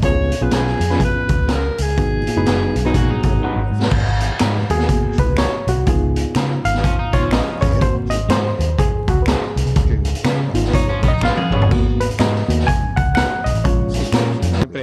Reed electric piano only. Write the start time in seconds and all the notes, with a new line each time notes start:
0.03 B3 C#4 F4 G#4
0.41 B3 C#4 F4 G#4
0.90 B3 C#4 F4 B4
1.97 B3 D#4 F#4 G#4
2.37 B3 D#4 F#4 B4
2.85 B3 D#4 F#4 G#4
3.44 F#5
4.70 A#3 B3 F#4 G#4
5.19 B4
5.38 C#5
5.69 F#4
5.87 B3 D#4 F4 G#4
6.65 F5
7.13 B3 D#4 F4 C#5
7.33 D#5
7.61 C#5
7.81 A#3 C4 F#4 C5
8.10 D#5
8.30 C5
8.79 G#4
9.09 F#4
9.22 B4
9.28 G#4
10.54 B3 D#4 F4
10.75 C#5
11.08 D#5
11.25 F5
11.53 C#5
11.71 A#3 B3 F#4
12.00 B4
12.20 D#5
12.48 A#3 B3 F#4
12.67 G#5
12.96 F#5
13.15 F#5
13.44 D#5
13.64 G#3 C#4 F4 C#5
14.60 G#3